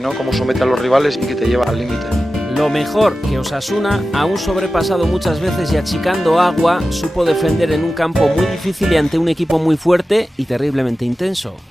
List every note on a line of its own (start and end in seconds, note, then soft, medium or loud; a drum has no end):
0.10 0.31 E3 medium
0.10 0.31 G3 medium
0.10 0.32 C4 medium
0.10 0.32 E4 medium
0.10 0.54 G4 medium
0.10 high bongo soft
0.10 high conga soft
0.10 maracas soft
0.32 0.40 A1 medium
0.32 0.54 E3 soft
0.32 0.54 G3 soft
0.32 0.54 C4 soft
0.32 0.53 E4 medium
0.32 high bongo soft
0.32 low bongo medium
0.32 high conga medium
0.32 short guiro medium
0.32 maracas medium
0.54 0.75 E3 medium
0.54 0.76 G3 medium
0.54 0.76 C4 medium
0.54 0.76 E4 medium
0.54 0.99 A4 medium
0.54 high conga loud
0.54 short guiro medium
0.54 maracas soft
0.76 1.65 E3 medium
0.76 1.66 G3 medium
0.76 1.66 C#4 medium
0.76 1.67 E4 medium
0.76 high bongo medium
0.76 high conga soft
0.76 long guiro medium
0.76 maracas medium
1.00 1.43 G4 medium
1.00 high bongo soft
1.00 high conga soft
1.00 maracas soft
1.22 high bongo medium
1.22 high conga medium
1.22 short guiro medium
1.22 maracas medium
1.44 1.52 D2 medium
1.44 1.88 D5 medium
1.44 high bongo soft
1.44 high conga soft
1.44 short guiro medium
1.44 maracas soft
1.67 muted steel-string acoustic guitar stroke medium
1.67 high bongo medium
1.67 high conga soft
1.67 low conga medium
1.67 long guiro medium
1.67 maracas medium
1.89 1.97 C2 medium
1.89 2.11 A3 medium
1.89 2.11 D4 medium
1.89 2.10 F4 medium
1.89 2.33 F5 medium
1.89 high bongo soft
1.89 high conga soft
1.89 maracas soft
2.11 2.19 D2 medium
2.11 2.33 D3 soft
2.11 2.33 A3 soft
2.11 2.34 D4 medium
2.11 2.33 F4 medium
2.11 high bongo soft
2.11 low bongo medium
2.11 high conga medium
2.11 short guiro medium
2.11 maracas medium
2.34 2.56 A3 medium
2.34 2.56 D4 medium
2.34 2.55 F4 medium
2.34 2.56 D5 medium
2.34 high conga medium
2.34 short guiro medium
2.34 maracas soft
2.56 3.45 D3 medium
2.56 3.45 A3 medium
2.56 3.46 D4 medium
2.56 3.00 F4 medium
2.56 3.46 F4 medium
2.56 high bongo medium
2.56 high conga soft
2.56 long guiro medium
2.56 maracas medium
2.79 high bongo soft
2.79 high conga soft
2.79 maracas soft
3.01 3.23 A4 medium
3.01 high bongo medium
3.01 high conga medium
3.01 short guiro medium
3.01 maracas medium
3.23 3.31 C2 loud
3.23 3.67 C5 medium
3.23 high bongo soft
3.23 high conga medium
3.23 short guiro medium
3.23 maracas soft
3.46 muted steel-string acoustic guitar stroke medium
3.46 high bongo medium
3.46 high conga soft
3.46 long guiro medium
3.46 maracas medium
3.68 3.89 E3 medium
3.68 3.89 G3 medium
3.68 3.90 C4 medium
3.68 3.89 E4 medium
3.68 4.12 G4 medium
3.68 high bongo soft
3.68 high conga soft
3.68 maracas soft
3.90 3.99 A1 medium
3.90 4.12 E3 soft
3.90 4.12 G3 medium
3.90 4.12 C4 soft
3.90 4.11 E4 medium
3.90 high bongo soft
3.90 low bongo medium
3.90 high conga medium
3.90 short guiro medium
3.90 maracas medium
4.12 4.33 E3 medium
4.12 4.34 G3 medium
4.12 4.34 C4 medium
4.12 4.34 E4 medium
4.12 4.57 A4 medium
4.12 high conga medium
4.12 short guiro medium
4.12 maracas soft
4.34 5.24 E3 medium
4.34 5.24 G3 medium
4.34 5.24 C#4 medium
4.34 5.25 E4 medium
4.34 high bongo medium
4.34 high conga soft
4.34 long guiro medium
4.34 maracas medium
4.58 5.01 G4 medium
4.58 high bongo soft
4.58 high conga soft
4.58 maracas soft
4.80 high bongo medium
4.80 high conga medium
4.80 short guiro medium
4.80 maracas medium
5.02 5.10 D2 loud
5.02 5.46 D5 medium
5.02 high bongo soft
5.02 high conga soft
5.02 short guiro medium
5.02 maracas soft
5.25 muted steel-string acoustic guitar stroke medium
5.25 high bongo medium
5.25 high conga soft
5.25 low conga medium
5.25 long guiro medium
5.25 maracas medium
5.47 5.69 A3 medium
5.47 5.69 D4 medium
5.47 5.69 F4 medium
5.47 5.91 F5 medium
5.47 high bongo soft
5.47 high conga soft
5.47 low conga medium
5.47 maracas soft
5.69 5.77 D2 medium
5.69 5.91 D3 soft
5.69 5.92 A3 medium
5.69 5.92 D4 medium
5.69 5.91 F4 soft
5.69 high bongo soft
5.69 low bongo medium
5.69 high conga medium
5.69 short guiro medium
5.69 maracas medium
5.91 6.14 A3 medium
5.91 6.14 D4 medium
5.91 6.14 F4 medium
5.91 6.14 D5 medium
5.91 high conga medium
5.91 short guiro medium
5.91 maracas soft
6.14 7.03 D3 medium
6.14 7.03 A3 medium
6.14 7.04 D4 medium
6.14 6.58 F4 medium
6.14 7.04 F4 medium
6.14 high bongo medium
6.14 high conga soft
6.14 long guiro medium
6.14 maracas medium
6.36 high bongo soft
6.36 high conga soft
6.36 maracas soft
6.58 6.81 A4 medium
6.58 high bongo medium
6.58 high conga loud
6.58 short guiro medium
6.58 maracas medium
6.80 6.89 C2 loud
6.80 7.25 C5 medium
6.80 high bongo soft
6.80 high conga medium
6.80 short guiro medium
6.80 maracas soft
7.03 muted steel-string acoustic guitar stroke medium
7.03 high bongo medium
7.03 high conga soft
7.03 long guiro medium
7.03 maracas medium
7.25 7.47 E3 medium
7.25 7.48 G3 medium
7.25 7.48 C4 medium
7.25 7.48 E4 medium
7.25 7.70 G4 medium
7.25 high bongo soft
7.25 high conga soft
7.25 maracas soft
7.47 7.57 A1 medium
7.47 7.70 E3 soft
7.47 7.70 G3 soft
7.47 7.70 C4 medium
7.47 7.69 E4 medium
7.47 high bongo soft
7.47 low bongo medium
7.47 high conga medium
7.47 short guiro medium
7.47 maracas medium
7.70 7.93 E3 medium
7.70 7.93 G3 medium
7.70 7.93 C4 medium
7.70 7.92 E4 medium
7.70 7.93 A4 medium
7.70 high conga medium
7.70 short guiro medium
7.70 maracas soft
8.15 8.23 A1 loud
8.15 8.30 A3 loud
8.15 8.30 C#4 loud
8.15 8.30 E4 medium
8.15 8.30 A4 medium
8.15 8.30 C#5 medium
8.15 8.30 E5 medium
8.15 low bongo medium
8.15 high conga medium
8.15 long guiro loud
8.15 maracas medium
8.38 8.45 A1 loud
8.38 8.52 A3 medium
8.38 8.52 C#4 medium
8.38 8.52 E4 medium
8.38 8.52 A4 medium
8.38 8.53 C#5 medium
8.38 8.53 E5 medium
8.38 low bongo loud
8.38 high conga loud
8.38 long guiro medium
8.38 maracas loud
8.83 8.90 D2 medium
8.83 8.97 F3 loud
8.83 8.97 A3 medium
8.83 8.97 D4 medium
8.83 8.97 F4 loud
8.83 8.97 A4 medium
8.83 8.97 D5 medium
8.83 low bongo medium
8.83 high conga loud
8.83 long guiro loud
8.83 maracas medium